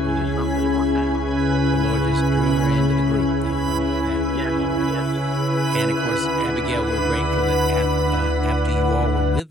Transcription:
Already playing: C#2 C#3 C#4 E4 G#4 B4 G#5 B5
5.44 D2 D3
5.52 D4 B4
5.73 F#5

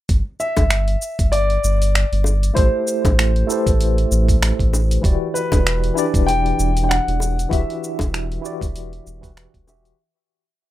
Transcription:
0.09 G1, kick, open hi-hat, shaker
0.40 E5, shaker
0.57 G1, kick, open hi-hat, high bongo, shaker
0.70 finger snap, open hi-hat, shaker
0.88 open hi-hat
1.02 shaker
1.19 G1, kick, open hi-hat, shaker
1.32 D5, open hi-hat, shaker
1.50 open hi-hat
1.64 G1, shaker
1.82 open hi-hat, shaker
1.95 finger snap, open hi-hat, shaker
2.12 G1, open hi-hat
2.24 high bongo, shaker
2.43 open hi-hat, shaker
2.54 A1 A3 E4 G4 A4 C5, kick, open hi-hat, shaker
2.58 C5
2.87 shaker
3.05 A1, kick, open hi-hat, high bongo, shaker
3.19 finger snap, open hi-hat, shaker
3.36 open hi-hat
3.47 A3 E4 G4 A4 B4, shaker
3.52 C5
3.66 A1, kick, open hi-hat, shaker
3.81 open hi-hat, shaker
3.98 open hi-hat
4.11 A1, shaker
4.29 kick, open hi-hat, shaker
4.43 finger snap, open hi-hat, shaker
4.59 A1, kick, open hi-hat
4.73 high bongo, shaker
4.91 open hi-hat, shaker
5.02 E1 E3 E4 F#4 G4, kick, open hi-hat, shaker
5.06 D5
5.34 B4, shaker
5.52 E1, kick, open hi-hat, high bongo, shaker
5.67 finger snap, open hi-hat, shaker
5.84 open hi-hat
5.94 E3 D4 E4 G4, shaker
5.99 D5
6.14 E1, kick, open hi-hat, shaker
6.26 G5, open hi-hat, shaker
6.46 open hi-hat
6.59 E1, shaker
6.77 open hi-hat, shaker
6.83 G5
6.89 F#5, finger snap, open hi-hat, shaker
7.08 E1, open hi-hat
7.20 high bongo, shaker
7.39 open hi-hat, shaker
7.49 E1 E3 E4 F#4 G4 E5, kick
7.53 E5, open hi-hat, shaker
7.70 open hi-hat
7.84 shaker
7.99 E1, kick, open hi-hat, high bongo, shaker
8.14 finger snap, open hi-hat, shaker
8.32 open hi-hat
8.41 E3 E4 F#4 G4, shaker
8.46 D5
8.61 E1, kick, open hi-hat, shaker
8.76 open hi-hat, shaker
8.93 open hi-hat
9.07 E1, shaker
9.22 E3 E4 F#4 G4 B4, kick, open hi-hat, shaker
9.37 finger snap, open hi-hat, shaker
9.54 E1, kick, open hi-hat
9.67 E3 E4 F#4 G4 E5, high bongo, shaker
9.85 open hi-hat, shaker

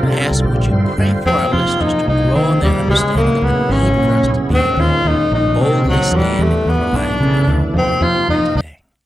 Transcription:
Already playing: D3 G3 C4 F4 A#4
0.03 C3 A4
0.17 D3 G3 C4 F4 A4 A#4
0.30 C2 A4
0.44 A#1 G4
0.60 F4
0.71 G2 D3 G3 C4 F4 C5
0.75 E4
0.98 G2 D3 G3 C4 F4 C5
1.12 muted fretless electric bass stroke
1.25 F2 C3 F3 A#3 C4 D#4 G#4
1.39 muted fretless electric bass stroke
1.52 F2 C3 F3 A#3 D#4 F4 G#4
1.79 F2 C3 F3 A#3 D#4 G#4
1.95 muted fretless electric bass stroke
2.08 C2 D#4
2.33 C3 D#3 F3 A#3 C4 D#4 G#4
2.61 D#2 C3 F3 G3 A#3 D#4 G#4
2.87 C#2 C#3 F#3 G#3 B3 E4 G#4
3.14 C#2 C#3 F#3 A#3 B3 E4 F#4
3.41 C#2 C#3 F#3 B3 E4 G#4
3.56 muted fretless electric bass stroke
3.69 G#1 C#4
3.96 A#2 C#3 F#3 B3 E4 F#4
4.23 B1 C#3 F#3 B3 E4 G#4
4.37 muted fretless electric bass stroke
4.50 D#2 A#2 D#3 G#3 C4 C#4 F#4
4.64 muted fretless electric bass stroke
4.77 D#2 A#2 D#3 G#3 C#4 D#4 F4
5.04 D#2 A#2 D#3 G#3 C#4 D#4 F#4
5.18 muted fretless electric bass stroke
5.32 A#1 D#4
5.59 A#2 C3 D#3 G#3 C4 C#4 F4
5.85 C#2 A#2 D#3 F#3 G#3 C#4 D#4
5.99 muted fretless electric bass stroke
6.11 E2 B2 E3 A3 D4 F#4
6.16 G3
6.26 muted fretless electric bass stroke
6.39 E2 B2 E3 A3 D4 F#4
6.43 A3
6.66 E2 B2 E3 A3 B3 D4 F#4
6.79 muted fretless electric bass stroke
6.93 B1 D4
7.20 B2 C#3 E3 A3 D4 A4
7.47 D2 B2 E3 A3 D4 E4
7.61 muted fretless electric bass stroke
7.74 F2 C3 F3 A#3 D#4 G4
7.78 C4
7.87 muted fretless electric bass stroke
8.01 F2 C3 F3 A#3 D#4 F4 G4
8.28 F2 C3 F3 A#3 D#4 A#4
8.41 muted fretless electric bass stroke
8.55 C2 D#4

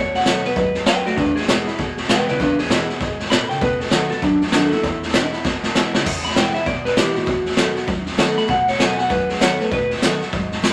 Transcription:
Already playing: B2 C#5
0.14 F#5, snare
0.20 snare
0.26 D#3 F#3 A3 B3 F#4 C#5, snare, hi-hat pedal
0.45 B3 F#4 B4, snare
0.56 G#2 F#3 B4, kick, snare
0.74 snare
0.86 F#2 F#3 B4 G5, snare, hi-hat pedal
1.06 A3 F#4 D5, snare
1.16 E2 D4 B4, kick, snare
1.36 G#4, snare
1.42 snare
1.48 B2 E3 G#3 B3 E4, snare, hi-hat pedal
1.67 B3 E4, snare
1.78 B2, kick, snare
1.97 snare
2.03 snare
2.09 B2 E3 G#3 B3 E4 B4 G5, snare, hi-hat pedal
2.28 C#3 B3 E4 B4 D5, snare
2.40 E2 D4 B4, kick, snare
2.58 G#4, snare
2.65 snare
2.69 B2 E3 G#3 B3 E4, snare, hi-hat pedal
2.89 B3 E4, snare
3.00 G#2 B2, kick, snare
3.20 snare
3.25 snare
3.30 A2 B2 B5, snare, hi-hat pedal
3.49 C#3 G5, snare
3.61 B2 B4, kick, snare
3.80 A4, snare
3.86 snare
3.90 D#3 F#3 A3 B3 F#4 B4, snare, hi-hat pedal
4.10 B3 F#4 A4, snare
4.22 F#2 F#3 D4, kick, snare
4.41 snare
4.47 snare
4.52 D#3 F#3 A3 B3 D4 F#4, snare, hi-hat pedal
4.71 D#2 B3 E4 F#4, snare
4.83 E2, kick, snare
5.03 snare
5.08 snare
5.13 B2 E3 G#3 B3 E4, snare, hi-hat pedal
5.32 B3 E4, snare
5.45 B2, kick, snare
5.63 snare
5.75 B2 E3 G#3 B3 E4, snare, hi-hat pedal
5.94 C#3, snare
6.06 E2, kick, snare, crash
6.25 B5, snare
6.31 snare
6.36 B2 E3 G#3 B3 E4 G5, snare, hi-hat pedal
6.54 B3 E4 E5, snare
6.66 B2 D5, kick, snare
6.85 B4, snare
6.96 B2 E3 G#3 B3 E4 G4, snare, hi-hat pedal
7.16 A#2 F#4, snare
7.26 B2, kick, snare
7.45 snare
7.51 snare
7.57 D#3 F#3 A3 B3 F#4, snare, hi-hat pedal
7.75 B3 F#4, snare
7.87 F#2 F#3, kick, snare
8.06 snare
8.12 snare
8.18 D#3 F#3 A3 B3 F#4, snare, hi-hat pedal
8.37 A3 B3 F#4 B5, snare
8.48 B2 F#5, kick, snare
8.67 C#5, snare
8.73 snare
8.79 D#3 F#3 A3 B3 F#4 G#5, snare, hi-hat pedal
8.97 B3 F#4 F#5, snare
9.10 F#2 F#3 B4, kick, snare
9.29 G#4, snare
9.35 snare
9.39 D#3 F#3 A3 B3 F#4 C#5, snare, hi-hat pedal
9.59 A3 B3 F#4 B4, snare
9.71 B2 B4, kick, snare
9.91 snare
9.96 snare
10.02 D#3 F#3 A3 B3 F#4, snare, hi-hat pedal
10.21 B3 F#4, snare
10.33 G#2 F#3, kick, snare
10.52 snare
10.62 F#2 F#3, snare, hi-hat pedal

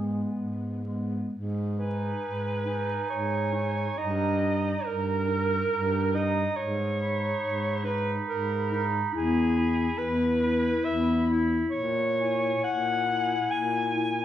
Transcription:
Already playing: G#2 G#3 B3 G#4
0.36 G#2
0.84 G#3 B3
1.33 G#2
1.77 D#4 B4 G#5
2.23 G#2
2.66 D#4 G#5
3.10 G#2 C#5
3.53 D#4 G#5
3.97 G2 D#4 D#5 A#5
4.41 D#4 A#5
4.85 G2 A#4
5.28 D#4 A#5
5.72 G2
6.14 D#4 D#5 A#5
6.56 G#2 C#5
7.00 D#4 B5
7.42 G#2
7.84 D#4 B4 B5
8.28 G#2 A#4
8.71 D#4 B5
9.11 E2 E4 G#4 B5
9.56 E4 B5
9.98 E2 B4
10.40 E4 B5
10.85 E2 E5
11.27 E4 B5
11.70 A#2 C#5
12.18 E4 G#5
12.64 A#2 F#5
13.06 E4 G#5
13.51 A#2 G#5
13.93 E4 G#5

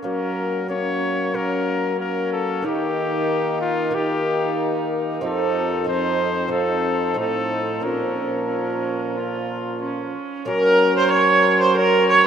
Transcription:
0.02 F#3 A#3 C#4 A#4
0.68 A#3 C#4 C#5
1.34 A#3 C#4 A#4
2.00 A#3 C#4 A#4
2.33 A4
2.62 D#3 A#3 D#4
2.67 G4
3.61 F4
3.91 A#3 D#4 G4
3.95 D#4
5.21 F2 F3 C4 D#4
5.25 A4
5.84 F3 C4 D#4 C5
6.48 C4 D#4
6.53 F3 A4
7.14 A2 C4 D#4
7.18 A2 F3 D#4 A4
7.80 A#2 A#3 C#4 A#4
7.85 A#2 F3
8.50 C#4
9.17 F4
9.81 C#4
10.45 F#3 A#3 C#4 A#4
10.97 C5
11.11 C#4 C#5
11.60 C5
11.77 C#4 A#4
12.10 C#5

